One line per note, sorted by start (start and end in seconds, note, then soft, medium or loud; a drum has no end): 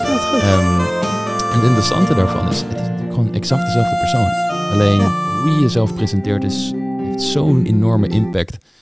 0.02 0.98 F2 loud
0.02 1.49 C3 medium
0.02 1.02 F3 medium
0.02 1.49 A3 medium
0.02 0.52 A3 medium
0.02 1.50 F4 medium
0.02 0.49 A4 medium
0.02 0.38 D#5 loud
0.02 kick medium
0.02 closed hi-hat soft
0.28 0.76 C4 medium
0.28 0.77 F4 medium
0.38 0.53 D5 loud
0.53 1.00 A3 medium
0.53 0.77 F4 medium
0.53 1.49 A4 medium
0.53 0.77 D5 loud
0.53 closed hi-hat soft
0.77 1.25 C4 medium
0.77 1.01 D#4 medium
0.77 2.51 F4 medium
0.77 1.01 C5 medium
1.01 1.49 A2 medium
1.01 1.27 G3 medium
1.01 1.56 A3 medium
1.01 1.25 A4 medium
1.01 1.29 D#5 loud
1.01 snare medium
1.01 closed hi-hat soft
1.26 1.52 A3 medium
1.26 1.56 C4 medium
1.26 2.50 F4 medium
1.26 2.51 D5 medium
1.51 2.46 A#1 loud
1.51 2.97 A#2 medium
1.51 2.98 D3 medium
1.51 3.00 F3 medium
1.51 2.99 A#3 medium
1.51 2.98 F4 medium
1.51 kick medium
1.51 closed hi-hat soft
1.75 2.24 D4 medium
1.75 2.25 D4 medium
2.00 2.49 A#3 medium
2.00 2.97 A#4 medium
2.00 closed hi-hat medium
2.25 2.74 D4 medium
2.25 2.97 D4 medium
2.50 2.72 C2 medium
2.50 3.05 A#3 medium
2.50 2.97 F4 medium
2.50 snare medium
2.50 closed hi-hat medium
2.75 2.97 A#1 medium
2.75 3.48 F3 medium
2.75 3.05 D4 medium
3.00 4.46 A#2 medium
3.00 3.74 A#4 medium
3.26 4.23 D4 soft
3.50 3.98 F3 medium
3.50 4.24 F4 soft
3.50 4.52 F5 medium
3.76 4.46 A#4 medium
3.99 4.49 F3 medium
4.24 4.37 D4 medium
4.37 4.49 F4 soft
4.50 5.95 D3 medium
4.50 4.97 F3 soft
4.50 4.74 F4 soft
4.50 4.98 A4 medium
4.50 4.99 D#5 medium
4.75 5.96 F4 soft
4.98 5.48 F3 medium
4.98 5.23 A4 medium
4.98 5.69 D5 medium
5.25 5.74 A4 medium
5.49 5.98 F3 medium
5.74 5.86 G4 medium
5.86 5.98 A4 soft
5.98 6.93 C2 medium
5.98 7.47 C3 medium
5.98 6.73 G4 medium
6.24 7.45 C4 soft
6.47 6.97 G3 medium
6.47 7.22 D#4 medium
6.74 7.48 G4 medium
6.99 7.45 G3 medium
7.24 7.45 D#4 soft
7.46 8.33 F2 medium
7.46 8.33 F3 medium
7.46 7.97 C4 medium
7.46 7.71 F4 medium
7.46 7.98 A4 medium
7.73 8.33 F4 medium
7.98 8.33 C4 medium
7.98 8.11 G4 medium
8.11 8.23 A4 soft
8.23 8.33 G4 medium